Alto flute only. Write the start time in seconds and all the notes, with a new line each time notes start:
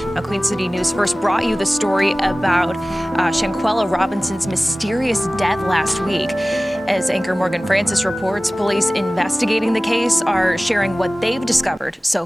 Already playing: A4
0.27 G4
0.72 E4
0.94 F4
1.16 E4
1.59 D4
2.45 E4
5.10 G4
6.07 D5
6.96 C5
7.85 B4
8.30 A4
9.19 D4
9.65 E4
10.56 F4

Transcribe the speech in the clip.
Now, Queen City News first brought you the story about uh, Shanquella Robinson's mysterious death last week. As anchor Morgan Francis reports, police investigating the case are sharing what they've discovered so